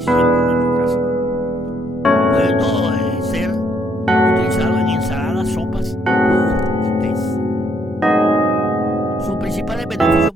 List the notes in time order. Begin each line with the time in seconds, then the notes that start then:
0.07 E3 B3 G#4 B4
2.05 F#3 A3 A4 C#5
4.07 F#3 A3 A4 F#5
6.06 F#3 C4 G#4 F#5
8.02 F#3 C4 G#4 D#5
10.00 E3 C#4 G#4 E5